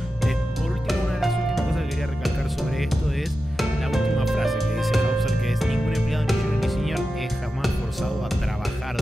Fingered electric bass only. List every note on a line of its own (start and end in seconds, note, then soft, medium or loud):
0.00 0.17 A#1 medium
0.23 0.50 A#1 medium
0.57 0.84 A#1 loud
0.90 1.18 A#1 medium
1.24 1.51 A#1 medium
1.58 1.85 D2 loud
1.92 2.19 D2 medium
2.25 2.53 D2 loud
2.59 2.86 D2 medium
2.92 3.20 D2 medium
3.26 3.54 D2 medium
3.59 3.87 D2 medium
3.93 4.49 A1 medium
4.61 4.89 A1 medium
4.95 5.22 A1 loud
5.29 5.56 A1 medium
5.61 5.89 A1 medium
5.96 6.24 A1 medium
6.30 6.57 A1 loud
6.63 7.19 C2 medium
7.31 7.59 C2 medium
7.64 7.92 C2 loud
7.98 8.26 C2 medium
8.31 8.59 C2 loud
8.66 8.94 C2 medium